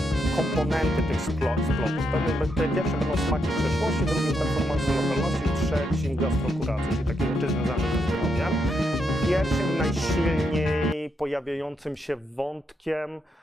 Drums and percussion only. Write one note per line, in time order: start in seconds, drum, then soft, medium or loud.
0.12 kick medium
0.12 snare soft
0.12 shekere soft
0.24 kick medium
0.24 snare soft
0.24 closed hi-hat medium
0.24 high conga medium
0.24 shekere loud
0.40 closed hi-hat soft
0.40 high conga medium
0.54 open hi-hat medium
0.54 low conga medium
0.54 claves medium
0.54 shekere medium
0.70 snare medium
0.70 closed hi-hat soft
0.70 shekere soft
0.83 kick loud
0.83 closed hi-hat medium
0.83 claves medium
0.83 shekere medium
0.98 kick medium
0.98 high conga loud
1.12 snare medium
1.12 closed hi-hat medium
1.12 shekere medium
1.28 snare medium
1.28 closed hi-hat soft
1.28 shekere soft
1.41 closed hi-hat medium
1.41 high conga soft
1.41 claves medium
1.41 shekere medium
1.57 snare soft
1.57 high conga loud
1.70 kick medium
1.70 open hi-hat medium
1.70 low conga loud
1.70 shekere soft
1.85 snare medium
1.85 closed hi-hat soft
1.85 claves medium
1.85 shekere medium
1.98 snare soft
1.98 closed hi-hat medium
1.98 high conga soft
1.98 shekere medium
2.14 closed hi-hat soft
2.26 snare medium
2.26 closed hi-hat medium
2.26 high conga medium
2.26 claves medium
2.26 shekere medium
2.42 kick medium
2.42 snare soft
2.42 closed hi-hat soft
2.42 shekere soft
2.57 kick medium
2.57 snare soft
2.57 closed hi-hat medium
2.57 high conga medium
2.57 shekere medium
2.72 closed hi-hat soft
2.72 high conga medium
2.85 snare soft
2.85 closed hi-hat medium
2.85 low conga medium
2.85 claves medium
2.85 shekere medium
3.00 snare medium
3.00 closed hi-hat soft
3.00 high conga soft
3.00 shekere soft
3.13 kick medium
3.13 closed hi-hat medium
3.13 claves medium
3.13 shekere medium
3.30 kick medium
3.30 high conga loud
3.42 snare medium
3.42 closed hi-hat medium
3.42 shekere loud
3.58 snare medium
3.58 closed hi-hat soft
3.58 shekere soft
3.71 closed hi-hat medium
3.71 high conga soft
3.71 claves medium
3.71 shekere medium
3.88 high conga loud
4.00 kick medium
4.00 snare soft
4.00 open hi-hat medium
4.00 low conga medium
4.00 shekere soft
4.15 snare medium
4.15 high conga medium
4.15 claves medium
4.15 shekere medium
4.29 snare soft
4.29 closed hi-hat medium
4.29 shekere medium
4.46 closed hi-hat soft
4.58 snare medium
4.58 closed hi-hat medium
4.58 high conga loud
4.58 claves medium
4.58 shekere loud
4.74 kick medium
4.74 snare soft
4.74 shekere soft
4.87 kick medium
4.87 closed hi-hat medium
4.87 high conga medium
4.87 shekere medium
5.04 high conga medium
5.16 open hi-hat medium
5.16 low conga medium
5.16 claves medium
5.16 shekere medium
5.32 snare medium
5.32 closed hi-hat soft
5.32 shekere soft
5.45 kick medium
5.45 closed hi-hat medium
5.45 claves medium
5.45 shekere medium
5.61 kick medium
5.61 high conga loud
5.74 snare medium
5.74 closed hi-hat medium
5.74 shekere medium
5.91 snare medium
5.91 closed hi-hat soft
5.91 low conga medium
5.91 shekere soft
6.04 closed hi-hat medium
6.04 high conga soft
6.04 claves medium
6.04 shekere medium
6.20 snare soft
6.20 high conga loud
6.32 kick medium
6.32 snare soft
6.32 open hi-hat medium
6.32 low conga loud
6.32 shekere soft
6.47 snare medium
6.47 closed hi-hat soft
6.47 claves medium
6.47 shekere medium
6.61 snare soft
6.61 closed hi-hat medium
6.61 high conga soft
6.61 shekere medium
6.77 closed hi-hat soft
6.90 snare medium
6.90 closed hi-hat medium
6.90 high conga medium
6.90 claves medium
6.90 shekere medium
7.06 kick medium
7.06 snare soft
7.06 closed hi-hat soft
7.06 shekere soft
7.19 kick medium
7.19 snare soft
7.19 closed hi-hat medium
7.19 high conga medium
7.19 shekere medium
7.35 closed hi-hat soft
7.49 snare soft
7.49 closed hi-hat medium
7.49 low conga medium
7.49 claves medium
7.49 shekere medium
7.65 snare medium
7.65 closed hi-hat soft
7.65 high conga soft
7.65 shekere soft
7.77 kick loud
7.77 closed hi-hat medium
7.77 claves medium
7.77 shekere medium
7.94 kick medium
7.94 high conga loud
8.07 snare medium
8.07 closed hi-hat medium
8.07 shekere medium
8.22 snare medium
8.22 closed hi-hat soft
8.22 low conga medium
8.22 shekere soft
8.35 closed hi-hat medium
8.35 high conga soft
8.35 claves medium
8.35 shekere loud
8.52 snare soft
8.52 high conga medium
8.65 kick medium
8.65 snare soft
8.65 open hi-hat medium
8.65 low conga medium
8.65 shekere soft
8.81 snare medium
8.81 claves medium
8.81 shekere medium
8.94 closed hi-hat medium
8.94 high conga soft
8.94 shekere medium
9.09 closed hi-hat soft
9.22 snare medium
9.22 closed hi-hat medium
9.22 high conga medium
9.22 claves medium
9.22 shekere loud
9.38 kick medium
9.38 shekere soft
9.51 kick medium
9.51 closed hi-hat medium
9.51 high conga medium
9.51 shekere medium
9.67 closed hi-hat soft
9.80 open hi-hat medium
9.80 low conga medium
9.80 claves medium
9.80 shekere loud
9.96 snare medium
9.96 closed hi-hat soft
9.96 high conga soft
9.96 shekere soft
10.08 kick loud
10.08 closed hi-hat medium
10.08 claves medium
10.08 shekere medium
10.25 kick medium
10.25 high conga loud
10.38 snare medium
10.38 closed hi-hat medium
10.38 shekere medium
10.54 snare medium
10.54 closed hi-hat soft
10.54 low conga medium
10.54 shekere soft
10.66 closed hi-hat medium
10.66 high conga soft
10.66 claves medium
10.66 shekere loud
10.83 snare soft
10.83 high conga loud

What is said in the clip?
komponenty tych splotów. Pierwszym będą smaki przeszłości, drugim performance lokalności i trzecim gastrokuracji, czyli takie rzeczy związane ze zdrowiem. Pierwszym i najsilniej pojawiającym się wątkiem